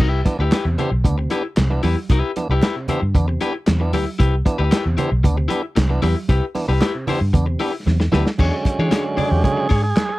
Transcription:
0.00 C2 C3 E4 G4 B4, kick, crash, muted conga
0.25 E3 B3 D4, muted clean electric guitar stroke, kick, closed hi-hat, muted conga
0.39 D2 B3 D4 E4 G4 B4
0.52 B3 D4 E4 G4 B4, snare, clap, closed hi-hat, high conga
0.65 E2 C3, muted clean electric guitar stroke
0.78 E3 B3 D4 E4 G4 C5, closed hi-hat, low conga
0.91 B1, muted clean electric guitar stroke
1.04 D2 B3 D4, muted clean electric guitar stroke, kick, closed hi-hat, muted conga, low conga
1.18 C3, muted clean electric guitar stroke
1.30 B3 D4 E4 G4 B4, closed hi-hat, muted conga
1.44 muted clean electric guitar stroke
1.56 C2 C3, muted clean electric guitar stroke, snare, clap, closed hi-hat, high conga
1.70 E3 B3 D4, muted clean electric guitar stroke
1.83 E2 B3 D4 E4 G4 B4, open hi-hat, high conga
1.97 muted clean electric guitar stroke
2.09 C2 C3 E4 G4 B4, kick, closed hi-hat, muted conga
2.36 E3 B3 D4, muted clean electric guitar stroke, closed hi-hat, muted conga
2.49 C2 B3 D4 E4 G4 B4
2.62 B3 D4 E4 G4 B4, snare, clap, closed hi-hat, high conga
2.75 C3, muted clean electric guitar stroke
2.88 E3 B3 D4 E4 G4 C5, muted fingered electric bass stroke, closed hi-hat, low conga
3.02 G2, muted clean electric guitar stroke
3.14 E2 B3 D4, muted clean electric guitar stroke, kick, closed hi-hat, low conga
3.28 C3, muted clean electric guitar stroke
3.41 B3 D4 E4 G4 B4, closed hi-hat, muted conga
3.55 muted clean electric guitar stroke
3.66 E2 C3, muted clean electric guitar stroke, snare, clap, closed hi-hat, high conga
3.80 E3 B3 D4, muted clean electric guitar stroke
3.93 D2 B3 D4 E4 G4 B4, open hi-hat, high conga
4.06 muted clean electric guitar stroke
4.19 C2 C3 E4 G4 B4, kick, closed hi-hat, muted conga
4.45 E3 B3 D4, muted clean electric guitar stroke, kick, closed hi-hat, muted conga
4.58 D2 B3 D4 E4 G4 B4
4.71 B3 D4 E4 G4 B4, snare, clap, closed hi-hat, high conga
4.85 E2 C3, muted clean electric guitar stroke
4.97 E3 B3 D4 E4 G4 C5, closed hi-hat, low conga
5.11 B1, muted clean electric guitar stroke
5.24 D2 B3 D4, muted clean electric guitar stroke, kick, closed hi-hat, low conga
5.37 C3, muted clean electric guitar stroke
5.48 B3 D4 E4 G4 B4, closed hi-hat, muted conga
5.62 muted clean electric guitar stroke
5.76 C2 C3, muted clean electric guitar stroke, snare, clap, closed hi-hat, high conga
5.89 E3 B3 D4, muted clean electric guitar stroke
6.02 E2 B3 D4 E4 G4 B4, open hi-hat, high conga
6.16 muted clean electric guitar stroke
6.28 C2 C3 E4 G4 B4, kick, closed hi-hat, muted conga
6.55 E3 B3 D4, muted clean electric guitar stroke, open hi-hat, muted conga
6.68 C2 B3 D4 E4 G4 B4
6.81 B3 D4 E4 G4 B4, snare, clap, closed hi-hat, high conga
6.94 C3, muted clean electric guitar stroke
7.07 E3 B3 D4 E4 G4 C5, muted fingered electric bass stroke, open hi-hat, low conga
7.21 G2, muted clean electric guitar stroke
7.33 E2 B3 D4, muted clean electric guitar stroke, kick, closed hi-hat, muted conga, low conga
7.46 C3, muted clean electric guitar stroke
7.59 B3 D4 E4 G4 B4, open hi-hat, muted conga
7.74 muted clean electric guitar stroke
7.86 E2 C3, muted clean electric guitar stroke, snare, high conga
8.00 muted clean electric guitar stroke, snare
8.12 D2 E3 B3 D4 E4 G4 B4, snare, high conga
8.25 B3 D4, muted clean electric guitar stroke, snare
8.38 E2 D3 F#3 G#3 C#4 D4 G#4 C#5, kick, crash, muted conga
8.65 muted fingered electric bass stroke, muted clean electric guitar stroke, kick, closed hi-hat, muted conga
8.79 E3 D4 G#4 C#5
8.91 D4 G#4 C#5, snare, clap, closed hi-hat, high conga
9.05 muted clean electric guitar stroke
9.17 D4 G#4 D5, muted fingered electric bass stroke, open hi-hat, low conga
9.31 E2 G4, muted clean electric guitar stroke
9.43 D3 F#3 G#3 C#4 G#4, muted clean electric guitar stroke, kick, closed hi-hat, low conga
9.57 muted clean electric guitar stroke
9.69 G#2 D4 G#4 C#5, kick, open hi-hat, muted conga
9.82 G#4, muted clean electric guitar stroke
9.96 muted clean electric guitar stroke, snare, clap, closed hi-hat, high conga
10.09 muted clean electric guitar stroke

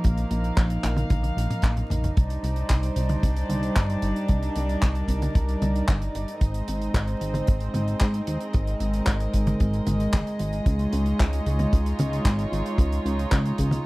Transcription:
Already playing: F3 A#3 D#4 A#4
0.04 A#1 F5, kick, closed hi-hat
0.18 closed hi-hat
0.31 A#1, closed hi-hat
0.44 closed hi-hat
0.57 A#1, kick, clap, closed hi-hat
0.70 closed hi-hat
0.83 A#1, kick, clap, closed hi-hat
0.97 closed hi-hat, high tom
1.10 A#1, kick, closed hi-hat, high tom
1.23 closed hi-hat, high tom
1.37 A#1, closed hi-hat
1.50 closed hi-hat, mid tom
1.62 A#1, kick, clap, closed hi-hat, mid tom
1.77 closed hi-hat, mid tom
1.90 A#1, closed hi-hat, mid tom
2.04 closed hi-hat, mid tom
2.16 C2 G3 D4 C5 D5, kick, closed hi-hat
2.30 closed hi-hat
2.43 C2, closed hi-hat
2.56 closed hi-hat
2.70 C2, kick, clap, closed hi-hat
2.83 closed hi-hat
2.96 C2, closed hi-hat
3.09 closed hi-hat, high tom
3.23 C2, kick, closed hi-hat
3.37 closed hi-hat
3.49 C2, closed hi-hat, high tom
3.63 closed hi-hat
3.76 G1, kick, clap, closed hi-hat
3.90 closed hi-hat
4.02 G1, closed hi-hat
4.16 closed hi-hat
4.28 C2 A#4, kick, closed hi-hat
4.43 closed hi-hat
4.56 C2, closed hi-hat
4.69 closed hi-hat
4.82 C2, kick, clap, closed hi-hat
4.95 closed hi-hat
5.08 C2, kick, closed hi-hat
5.22 closed hi-hat, high tom
5.35 C2, kick, closed hi-hat
5.49 closed hi-hat
5.62 C2, closed hi-hat, high tom
5.76 closed hi-hat
5.88 G1, kick, clap, closed hi-hat, high tom
6.02 closed hi-hat
6.15 G1, closed hi-hat
6.28 closed hi-hat
6.41 G#1 G#3 C4 C5 D#5, kick, closed hi-hat
6.54 closed hi-hat
6.68 G#1, closed hi-hat
6.82 closed hi-hat
6.94 G#1, kick, clap, closed hi-hat
7.08 closed hi-hat
7.21 G#1, closed hi-hat
7.34 closed hi-hat, high tom
7.47 G#1, kick, closed hi-hat
7.60 closed hi-hat
7.74 G#1, closed hi-hat, high tom
7.88 closed hi-hat
8.00 G#2, kick, clap, closed hi-hat
8.14 closed hi-hat
8.27 D#2, closed hi-hat
8.41 closed hi-hat
8.53 G#1 A#4, kick, closed hi-hat
8.67 closed hi-hat
8.80 G#1, closed hi-hat
8.94 closed hi-hat
9.06 G#1, kick, clap, closed hi-hat
9.20 closed hi-hat
9.34 G#1, kick, closed hi-hat
9.47 closed hi-hat, high tom
9.60 G#1, kick, closed hi-hat
9.73 closed hi-hat
9.87 G#1, closed hi-hat, high tom
10.00 closed hi-hat
10.13 G#1, kick, clap, closed hi-hat, high tom
10.27 closed hi-hat
10.39 G#1, closed hi-hat
10.53 closed hi-hat
10.66 C#2 D#4 F4 C#5, kick, closed hi-hat
10.79 closed hi-hat
10.93 C#2, closed hi-hat
11.06 closed hi-hat
11.20 C#2, kick, clap, closed hi-hat
11.33 closed hi-hat
11.46 C#2, closed hi-hat
11.59 closed hi-hat, high tom
11.73 C#2, kick, closed hi-hat
11.86 closed hi-hat
11.99 C#2, closed hi-hat, high tom
12.13 closed hi-hat
12.25 G#1, kick, clap, closed hi-hat
12.39 closed hi-hat
12.52 G#1, closed hi-hat
12.66 closed hi-hat
12.78 C#2, kick, closed hi-hat
12.92 closed hi-hat
13.05 C#2, closed hi-hat
13.19 closed hi-hat
13.32 C#2, kick, clap, closed hi-hat
13.46 closed hi-hat
13.58 C#2, kick, closed hi-hat
13.71 closed hi-hat, high tom

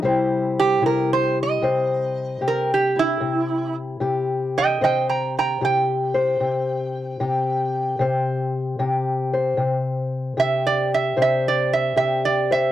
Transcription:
0.02 C3 G3 E4 G4 C5
0.60 G4
0.81 C3 E4
0.86 A#4
1.13 C5
1.43 D#5
1.62 C3 C5
2.41 C3 G4
2.48 A#4
2.74 G4
2.96 E4
3.21 C3
4.00 C3 G4
4.58 D#5 G5
4.81 C3 C5 D#5 G5
5.09 G5 A#5
5.39 G5 A#5
5.61 C3 G4 G5
6.14 C5
6.40 C3
7.20 C3 G4
7.99 C3 C5
8.79 C3 G4
9.33 C5
9.57 C3
10.37 C3 G4 E5
10.67 D5
10.94 E5
11.17 C3 C5
11.22 E5
11.48 D5
11.73 E5
11.96 C3 G4 E5
12.25 D5
12.51 C5 E5

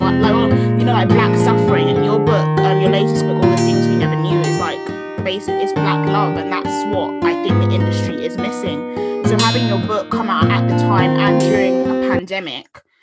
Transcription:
Already playing: F2 C3 F3 G#3 C4
0.23 G#3
0.51 A#2
0.80 D#4
1.09 A#2 F3 G#3 D4 G#4
1.40 D4
1.68 C3
1.96 D3
2.27 D#3
2.57 G4
2.86 A#3
3.15 D#4
3.42 A#2 F4
3.57 G4
3.73 D#4
4.01 D#3 D#4
4.30 F4
4.44 G4
4.59 muted steel-string acoustic guitar stroke
4.89 D#4
5.18 muted steel-string acoustic guitar stroke
5.48 G4
5.76 D#3 D4
6.07 G4
6.35 muted steel-string acoustic guitar stroke
6.65 D4
6.93 muted steel-string acoustic guitar stroke
7.22 F4
7.49 G#2 B3
7.80 D#4
8.09 muted steel-string acoustic guitar stroke
8.38 B3
8.66 muted steel-string acoustic guitar stroke
8.96 G#4
9.24 A#2 G#3
9.39 A#3
9.54 D#4
9.83 muted steel-string acoustic guitar stroke
10.12 A#3
10.41 A#2 C4
10.71 D4
10.98 D#3 C4
11.27 F4
11.40 G4
11.54 muted steel-string acoustic guitar stroke
11.85 C4
12.13 muted steel-string acoustic guitar stroke

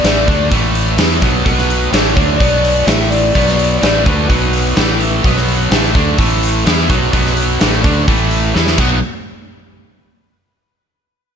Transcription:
Already playing: D5
0.04 A1 A2 E3 A3, snare, open hi-hat
0.28 D2 D3 A3 D4, kick, open hi-hat
0.51 A1 A2 E3 A3, kick, open hi-hat
0.75 open hi-hat
0.97 E2 E3 B3 E4, snare, open hi-hat
1.22 B1 B2 F#3 B3, kick, open hi-hat
1.45 B1 B2 F#3 B3 B4, kick, open hi-hat
1.58 snare
1.70 open hi-hat
1.92 A1 A2 E3 A3 C#5, snare, open hi-hat
2.15 D2 D3 A3 D4 C#5, kick, open hi-hat
2.39 B1 B2 F#3 B3 D5, kick, open hi-hat
2.65 open hi-hat
2.86 A1 A2 E3 A3 E5, snare, open hi-hat
3.10 D5, open hi-hat
3.34 B1 B2 F#3 B3, kick, open hi-hat
3.48 snare
3.59 open hi-hat
3.78 A1 A2 E3 D5
3.83 A3, snare, open hi-hat
4.04 D2 D3 A3 D4 B4, kick, open hi-hat
4.29 B1 B2 F#3 B3, kick, open hi-hat
4.53 open hi-hat
4.76 A1 A2 E3 A3, snare, open hi-hat
5.01 open hi-hat
5.24 B1 B2 F#3 B3, kick, open hi-hat
5.37 snare
5.48 open hi-hat
5.71 A1 A2 E3 A3, snare, open hi-hat
5.95 D2 D3 A3 D4, kick, open hi-hat
6.18 A1 A2 E3 A3, kick, open hi-hat
6.43 open hi-hat
6.65 E2 E3 B3 E4, snare, open hi-hat
6.89 B1 B2 F#3 B3, kick, open hi-hat
7.12 B1 B2 F#3 B3, kick, open hi-hat
7.25 snare
7.37 open hi-hat
7.61 A1 A2 E3 A3, snare, open hi-hat
7.84 D2 D3 A3 D4, kick, open hi-hat
8.07 A1 A2 E3 A3, kick, open hi-hat
8.31 open hi-hat
8.55 E2 E3 B3 E4, snare
8.67 snare
8.78 B1 B2 F#3 B3, kick, crash

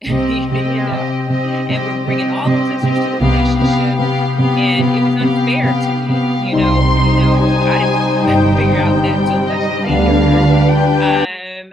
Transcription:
0.08 C2 C3 C4 G4 D#5
0.37 C4
0.49 C3 C4 G4 D#5
0.65 G4
0.88 C3 C4 G4 C5 D#5
1.18 G4
1.28 C3 C4 G4 D#5
1.44 D#4
1.68 C3 G3 C4 G4 D#5
1.94 C4
2.04 C3 C4 G4 D#5
2.19 G4
2.43 C3 C4 G4 C5 D#5
2.71 G4
2.81 C3 C4 G4 D#5
2.96 D#4
3.19 C2 C3 B3 G4 F5
3.47 B3
3.57 C3 B3 G4 F5
3.73 G4
3.95 C3 B3 G4 B4 F5
4.25 G4
4.36 C3 B3 G4 F5
4.53 F4
4.77 C3 B3 G4 F5
5.07 B3
5.19 C3 B3 G4 F5
5.36 G4
5.62 C3 B3 G4 B4 F5
5.93 G4
6.08 C3 B3 G4 F5
6.24 F4
6.52 C2 C3 G3 D#4 C6
6.56 G3 C5
6.76 C4
6.97 C4 D#4
7.18 G4
7.38 D#4 G4 G#5
7.59 C4
7.81 G3 D#4
8.01 C4
8.20 G1 G2 G3 D#4 G5
8.42 G4
8.62 C4 D#4
8.83 C4
9.02 G3 G4
9.25 C4
9.45 D#4 D#5
9.67 G4
9.86 D2 D3 G3 B3 D4 B4 F5
10.08 D4
10.29 D4 F4
10.50 G4
10.68 F4 B4 G5
10.87 D4
11.08 B3 G4

